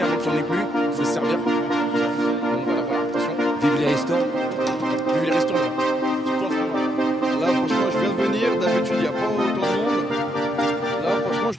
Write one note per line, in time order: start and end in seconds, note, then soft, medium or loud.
0.02 0.14 A#3 loud
0.02 0.14 D4 loud
0.02 0.14 F4 loud
0.02 0.14 A#4 loud
0.26 0.38 A#3 medium
0.26 0.38 D4 medium
0.26 0.38 F4 medium
0.26 0.38 A#4 loud
0.49 0.62 A#3 medium
0.49 0.62 D4 medium
0.49 0.62 F4 medium
0.49 0.62 A#4 loud
0.74 0.86 A#3 medium
0.74 0.86 D4 medium
0.74 0.86 F4 medium
0.74 0.86 A#4 medium
0.98 1.10 A#3 medium
0.98 1.10 D4 medium
0.98 1.10 F4 medium
0.98 1.10 A#4 medium
1.22 1.34 A#3 medium
1.22 1.34 D4 medium
1.22 1.34 F4 medium
1.22 1.34 A#4 loud
1.46 1.58 A#3 loud
1.46 1.58 D4 loud
1.46 1.58 F4 loud
1.46 1.58 A#4 loud
1.70 1.82 A#3 loud
1.70 1.82 D4 loud
1.70 1.82 F4 loud
1.70 1.82 A#4 loud
1.94 2.06 A#3 loud
1.94 2.06 D4 loud
1.94 2.06 F4 loud
1.94 2.06 A#4 loud
2.18 2.30 A#3 medium
2.18 2.30 D4 medium
2.18 2.30 F4 medium
2.18 2.30 A#4 loud
2.42 2.54 A#3 medium
2.42 2.54 D4 medium
2.42 2.54 F4 medium
2.42 2.54 A#4 medium
2.66 2.78 A#3 medium
2.66 2.78 D4 medium
2.66 2.78 F4 medium
2.66 2.78 A#4 medium
2.90 3.02 A#3 medium
2.90 3.02 D4 medium
2.90 3.02 F4 medium
2.90 3.02 A#4 loud
3.14 3.26 A#3 medium
3.14 3.26 D4 medium
3.14 3.26 F4 medium
3.14 3.26 C5 loud
3.38 3.50 A#3 loud
3.38 3.50 D4 loud
3.38 3.50 F4 loud
3.38 3.50 A#4 loud
3.62 3.74 A#3 loud
3.62 3.74 D4 loud
3.62 3.74 F4 loud
3.62 3.74 A#4 loud
3.86 3.98 C4 loud
3.86 3.98 D#4 loud
3.86 3.98 G4 loud
3.86 3.98 C5 loud
4.10 4.22 C4 medium
4.10 4.22 D#4 medium
4.10 4.22 G4 medium
4.10 4.22 C5 loud
4.34 4.46 C4 medium
4.34 4.46 D#4 medium
4.34 4.46 G4 medium
4.34 4.46 C5 medium
4.58 4.70 C4 medium
4.58 4.70 D#4 medium
4.58 4.70 G4 medium
4.58 4.70 C5 loud
4.82 4.94 C4 medium
4.82 4.94 D#4 medium
4.82 4.94 G4 medium
4.82 4.94 C5 loud
5.06 5.18 C4 medium
5.06 5.18 D#4 medium
5.06 5.18 G4 medium
5.06 5.18 C5 loud
5.30 5.42 C4 loud
5.30 5.42 D#4 loud
5.30 5.42 G4 loud
5.30 5.42 C5 loud
5.54 5.66 C4 loud
5.54 5.66 D#4 loud
5.54 5.66 G4 loud
5.54 5.66 C5 loud
5.78 5.90 C4 loud
5.78 5.90 D#4 loud
5.78 5.90 G4 loud
5.78 5.90 C5 loud
6.02 6.14 C4 medium
6.02 6.14 D#4 medium
6.02 6.14 G4 medium
6.02 6.14 C5 loud
6.26 6.38 C4 medium
6.26 6.38 D#4 medium
6.26 6.38 G4 medium
6.26 6.38 C5 medium
6.50 6.62 C4 medium
6.50 6.62 D#4 medium
6.50 6.62 G4 medium
6.50 6.62 A4 loud
6.74 6.86 C4 medium
6.74 6.86 D#4 medium
6.74 6.86 G4 medium
6.74 6.86 D5 loud
6.98 7.10 C4 medium
6.98 7.10 D#4 medium
6.98 7.10 G4 medium
6.98 7.10 C5 loud
7.22 7.34 C4 loud
7.22 7.34 D#4 loud
7.22 7.34 G4 loud
7.22 7.34 C5 loud
7.46 7.58 C4 loud
7.46 7.58 D#4 loud
7.46 7.58 G4 loud
7.46 7.58 C5 loud
7.70 7.82 A3 loud
7.70 7.82 C4 loud
7.70 7.82 F4 loud
7.70 7.82 A4 loud
7.70 7.82 C5 loud
7.94 8.06 A3 medium
7.94 8.06 C4 medium
7.94 8.06 F4 medium
7.94 8.06 A4 medium
7.94 8.06 C5 loud
8.18 8.30 A3 medium
8.18 8.30 C4 medium
8.18 8.30 F4 medium
8.18 8.30 A4 medium
8.18 8.30 C5 loud
8.42 8.54 A3 medium
8.42 8.54 C4 medium
8.42 8.54 F4 medium
8.42 8.54 A4 medium
8.42 8.54 C5 loud
8.66 8.78 A3 loud
8.66 8.78 C4 loud
8.66 8.78 F4 loud
8.66 8.78 A4 loud
8.66 8.78 C5 loud
8.90 9.02 A3 medium
8.90 9.02 C4 medium
8.90 9.02 F4 medium
8.90 9.02 A4 medium
8.90 9.02 C5 loud
9.14 9.26 A3 medium
9.14 9.26 C4 medium
9.14 9.26 F4 medium
9.14 9.26 A4 medium
9.14 9.26 C5 loud
9.38 9.50 A3 medium
9.38 9.50 C4 medium
9.38 9.50 F4 medium
9.38 9.50 A4 medium
9.38 9.50 D#5 loud
9.62 9.74 A#3 loud
9.62 9.74 D4 loud
9.62 9.74 G4 loud
9.62 9.74 A#4 loud
9.62 9.74 D5 loud
9.86 9.98 A#3 medium
9.86 9.98 D4 medium
9.86 9.98 G4 medium
9.86 9.98 A#4 medium
9.86 9.98 D5 loud
10.10 10.22 A#3 medium
10.10 10.22 D4 medium
10.10 10.22 G4 medium
10.10 10.22 A#4 medium
10.10 10.22 F5 loud
10.34 10.46 A#3 medium
10.34 10.46 D4 medium
10.34 10.46 G4 medium
10.34 10.46 A#4 medium
10.34 10.46 D5 loud
10.58 10.70 A#3 loud
10.58 10.70 D4 loud
10.58 10.70 G4 loud
10.58 10.70 A#4 loud
10.58 10.70 F5 loud
10.82 10.94 A#3 medium
10.82 10.94 D4 medium
10.82 10.94 G4 medium
10.82 10.94 A#4 medium
10.82 10.94 D5 loud
11.06 11.18 A#3 medium
11.06 11.18 D4 medium
11.06 11.18 G4 medium
11.06 11.18 A#4 medium
11.06 11.18 D5 medium
11.30 11.42 A#3 medium
11.30 11.42 D4 medium
11.30 11.42 G4 medium
11.30 11.42 A#4 medium
11.30 11.42 D5 medium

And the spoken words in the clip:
avant qu'il n'y en ait plus. Il faut se servir. Donc voilà, voilà, attention. Vive les ristournes Vive les ristournes, ouais. Surtout en ce moment. Là, franchement, je viens de venir. D'habitude, il n'y a pas autant de monde. Là, franchement, je